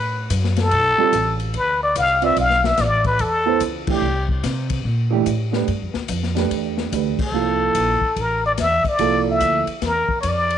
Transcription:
Already playing: upright bass A2, muted trumpet B4
0.30 upright bass F#2, kick, hi-hat pedal, ride
0.44 snare
0.56 muted trumpet A4, snare, ride
0.71 upright bass B1, kick, ride
0.98 upright piano G3 C4 F4 A4, muted upright bass stroke
1.12 upright bass A1, kick, hi-hat pedal, ride
1.40 ride
1.54 upright bass D2, muted trumpet B4, kick, ride
1.83 muted trumpet D5
1.95 upright bass C2, muted trumpet F5, kick, hi-hat pedal, ride
2.22 upright piano C4 F4 B4 D5, muted trumpet E5, ride
2.36 upright bass B1, muted trumpet F5, kick, ride
2.50 snare
2.64 muted trumpet E5, snare
2.77 upright bass A1, muted trumpet D5, kick, snare, hi-hat pedal, ride
3.04 muted trumpet B4, kick, ride
3.19 upright bass E2, muted trumpet A4, kick, ride
3.46 upright piano B3 E4 A4 C5
3.60 upright bass C#2, kick, hi-hat pedal, ride
3.87 upright piano E3 A3 D4 G4, kick, crash
3.91 muted trumpet G4
4.02 upright bass C2
4.29 kick
4.43 upright bass C3, kick, snare, hi-hat pedal, ride
4.70 kick, ride
4.84 upright bass A#2, kick
5.11 upright piano E3 A3 D4 G4
5.26 upright bass A2, kick, hi-hat pedal, ride
5.51 upright piano A3 D4 G4 B4, snare
5.68 upright bass G2, kick, ride
5.81 upright bass F2
5.94 upright bass D2, snare
6.08 upright bass F2, kick, hi-hat pedal, ride
6.23 snare
6.34 upright piano A3 D4 G4 B4, snare, ride
6.51 upright bass E2, kick, ride
6.78 snare
6.92 upright bass D2, upright piano A3 D4 G4 B4, kick, hi-hat pedal, ride
7.19 muted trumpet A4, muted upright bass stroke, kick, crash
7.32 upright bass C2, upright piano F3 A#3 E4 A4
7.74 upright bass A#1, kick, hi-hat pedal, ride
8.01 kick
8.16 upright bass A1, kick, ride
8.21 muted trumpet A#4
8.46 muted trumpet D5
8.58 upright bass E2, muted trumpet E5, kick, snare, hi-hat pedal, ride
8.84 muted upright bass stroke, kick, ride
8.88 muted trumpet D5
8.99 upright bass C2, upright piano F3 A#3 E4 A4, kick, ride
9.30 muted trumpet E5
9.40 upright bass D2, kick, hi-hat pedal, ride
9.66 muted upright bass stroke, ride
9.82 upright bass E2, kick, snare, ride
9.86 muted trumpet A#4
10.08 muted upright bass stroke, kick
10.21 upright bass F2, muted trumpet C#5, kick, hi-hat pedal, ride
10.28 muted trumpet D5
10.50 ride

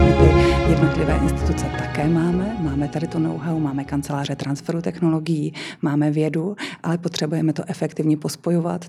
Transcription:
Already playing: analog synth pad F3 C#4 F4 G#4, cello section F4, french horn section G#4 C#5, violin section F5 G#5, grand piano A#6
0.03 double bass section C#2, analog synth bass C#3, viola section F4
0.18 double bass section C#2, tuba C#2, analog synth bass C#2, cello section F4, viola section G#4, taiko
0.33 double bass section C#2, analog synth bass C#2, viola section F4
0.50 analog synth bass C#2
0.64 analog synth bass C#2, double bass section C#2, viola section G#4
0.79 tuba C#2, double bass section C#2, analog synth bass C#3, cello section C#4, viola section F4, grand piano F6
0.95 analog synth bass C#2
1.10 tuba C#2, analog synth bass C#2, double bass section C#2, viola section G#4
1.25 analog synth bass C#2, double bass section C#2, viola section F4
1.40 double bass section B1, tuba B1, analog synth bass B2, analog synth pad D#3 D#4 F#4 G#4, cello section D#4, french horn section F#4 G#4, viola section G#4, violin section F#5 G#5, taiko
1.56 double bass section B1, analog synth bass B2, viola section F#4
1.71 double bass section B1, tuba B1, analog synth bass B2, viola section D#4, grand piano G#6
1.87 double bass section B1, analog synth bass B2, viola section G#4
2.02 double bass section B1, tuba B1, cello section B3, analog synth bass B3, viola section F#4
2.19 analog synth bass B3
2.33 double bass section B1, tuba B1, analog synth bass B2, viola section G#4, taiko
2.48 double bass section B1, analog synth bass B3, viola section F#4
2.63 tuba B1, double bass section B1, analog synth bass B2, cello section B3, viola section G#4, taiko
2.79 double bass section B1, analog synth bass B2, viola section F#4
2.95 analog synth bass B2
3.09 double bass section B1, analog synth bass B2, viola section G#4
3.25 double bass section B1, tuba B1, analog synth bass B3, viola section F#4
3.40 analog synth bass B2
3.55 double bass section B1, tuba B1, analog synth bass B2, viola section G#4
3.70 double bass section B1, analog synth bass B2, viola section F#4
3.85 double bass section B1, tuba B1, analog synth bass B2, cello section A#3, viola section G#4, taiko
4.01 double bass section B1, analog synth bass B2, viola section F#4
4.16 double bass section B1, tuba B1, analog synth bass B2, viola section D#4
4.32 double bass section B1, analog synth bass B2, viola section G#4
4.46 tuba B1, double bass section B1, cello section G#3, analog synth bass B3, viola section F#4
4.63 analog synth bass B3
4.77 double bass section B1, tuba B1, analog synth bass B2, viola section G#4, grand piano F#6, taiko
4.93 double bass section B1, analog synth bass B3, viola section F#4
5.08 double bass section B1, tuba B1, analog synth bass B2, viola section G#4, taiko
5.23 double bass section B1, analog synth bass B2, viola section F#4
5.40 analog synth bass B2
5.54 double bass section B1, analog synth bass B2, viola section G#4
5.69 tuba B1, double bass section B1, analog synth bass B3, viola section F#4
5.85 analog synth bass B2
6.00 tuba B1, double bass section B1, analog synth bass B2, viola section G#4
6.15 double bass section B1, analog synth bass B2, viola section F#4

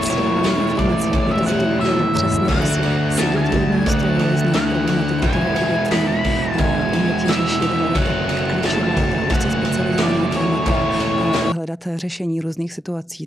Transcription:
Already playing: distorted electric guitar E3 A3 C#4 E4
0.07 picked electric bass E1, upright piano E4 A4 C#5, lead electric guitar C#5, ride, tambourine
0.43 picked electric bass E1, upright piano E4 A4 C#5, snare, ride, tambourine
0.79 picked electric bass E1, upright piano E4 A4 B4, lead electric guitar D5, kick, ride
1.11 picked electric bass E1, upright piano E4 A4 C#5, kick, ride, tambourine
1.31 lead electric guitar E5
1.45 upright piano E4 A4 C#5, lead electric guitar F#5, ride, tambourine
1.79 picked electric bass E1, upright piano E4 A4 C#5, lead electric guitar E5, tambourine
1.84 snare
1.99 high tom
2.14 picked electric bass E1, upright piano E4 A4 C#5, mid tom, tambourine
2.32 floor tom
2.48 picked electric bass D2, distorted electric guitar D3 A3 D4, upright piano F#4 A4 D5, lead electric guitar F#5, kick, crash, tambourine
2.53 distorted electric guitar F#4
2.81 picked electric bass D2, upright piano F#4 A4 D5, ride, tambourine
3.17 picked electric bass D2, upright piano F#4 A4 D5, lead electric guitar A5, snare, ride, tambourine
3.37 lead electric guitar A5
3.52 picked electric bass D2, upright piano F#4 A4 D5, kick, ride, tambourine
3.76 lead electric guitar G#5
3.86 picked electric bass D2, upright piano F#4 A4 D5, lead electric guitar F#5, kick, ride
4.19 picked electric bass D2, upright piano F#4 A4 D5, ride, tambourine
4.53 picked electric bass D2, upright piano F#4 A4 D5, lead electric guitar F#5, snare, ride, tambourine
4.87 picked electric bass D2, upright piano F#4 A4 D5, ride, tambourine
5.21 picked electric bass E1, distorted electric guitar E3 G#3, upright piano F#4 G#4 E5, lead electric guitar G#5, kick, ride, tambourine
5.25 distorted electric guitar B3 E4
5.54 picked electric bass E1, upright piano F#4 G#4 E5, ride, tambourine
5.89 picked electric bass E1, upright piano F#4 G#4 E5, lead electric guitar B5, snare, ride, tambourine
6.08 lead electric guitar B5
6.23 picked electric bass E1, upright piano F#4 G#4 F#5, kick, ride, tambourine
6.51 lead electric guitar A5
6.56 picked electric bass E1, upright piano F#4 G#4 E5, lead electric guitar G#5, kick, ride
6.92 upright piano F#4 G#4 E5, ride, tambourine
7.26 picked electric bass E1, upright piano F#4 G#4 E5, lead electric guitar E5, snare, ride, tambourine
7.47 snare
7.60 picked electric bass E1, upright piano F#4 G#4 E5, ride, tambourine
7.94 picked electric bass F#1, distorted electric guitar F#3 A3 C#4, upright piano F#4 A4 C#5, lead electric guitar F#5, kick, ride, tambourine
7.98 distorted electric guitar F#4
8.27 picked electric bass F#1, upright piano F#4 A4 C#5, ride, tambourine
8.61 picked electric bass F#1, upright piano F#4 A4 C#5, snare, ride, tambourine
8.66 lead electric guitar A5
8.83 lead electric guitar A5
8.95 picked electric bass F#1, upright piano F#4 A4 C#5, kick, ride, tambourine
9.28 picked electric bass F#1, upright piano F#4 A4 E5, kick, ride
9.34 lead electric guitar F#5
9.63 picked electric bass F#1, upright piano F#4 A4 B4, ride, tambourine
9.97 picked electric bass F#1, upright piano F#4 A4 C#5, snare, ride, tambourine
10.02 lead electric guitar D5
10.31 picked electric bass D#2, upright piano F#4 A4 C#5, ride, tambourine
10.36 lead electric guitar C#5
10.64 picked electric bass E1, distorted electric guitar E3 A3, upright piano E4 A4 C#5, kick, ride, tambourine
10.69 distorted electric guitar C#4 E4, lead electric guitar C#5
10.99 picked electric bass E1, upright piano E4 A4 C#5, ride, tambourine
11.33 picked electric bass E1, upright piano E4 A4 C#5, snare, ride, tambourine

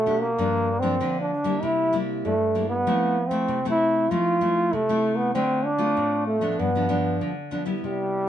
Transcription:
Already playing: nylon-string guitar B2, trombone A3
0.06 nylon-string guitar B3 D4 G4
0.21 trombone A#3
0.38 nylon-string guitar G2 F3 A#3 D4
0.80 nylon-string guitar F3 A#3 D4, trombone C4
1.00 nylon-string guitar D3 F3 A#3 D4
1.21 trombone D4
1.44 nylon-string guitar G3 A#3 E4
1.63 nylon-string guitar C3, trombone E4
1.93 nylon-string guitar G3 A#3 E4
2.25 nylon-string guitar G2, trombone A3
2.55 nylon-string guitar G3 A#3 E4
2.69 trombone B3
2.87 nylon-string guitar F3 A3 C4 E4
3.28 nylon-string guitar A3 C4 E4, trombone C4
3.48 nylon-string guitar C3
3.65 nylon-string guitar A3 C4 E4
3.70 trombone E4
4.11 nylon-string guitar F3 A3 C4 E4, trombone F4
4.41 nylon-string guitar A3 C4 E4
4.73 nylon-string guitar C3, trombone A3
4.89 nylon-string guitar A3 C4 E4
5.17 trombone B3
5.35 nylon-string guitar D3 A3 C4 F4, trombone C4
5.65 trombone D4
5.78 nylon-string guitar A3 C4 F4
5.97 nylon-string guitar A2
6.27 trombone A3
6.41 nylon-string guitar F3 B3 D4
6.59 nylon-string guitar G2, trombone B3
6.75 nylon-string guitar F3 B3 D4
6.89 nylon-string guitar F3 B3 D4
7.21 nylon-string guitar D3
7.51 nylon-string guitar F3 B3 D4
7.66 nylon-string guitar G3 B3 E4
7.84 nylon-string guitar C3, trombone G3

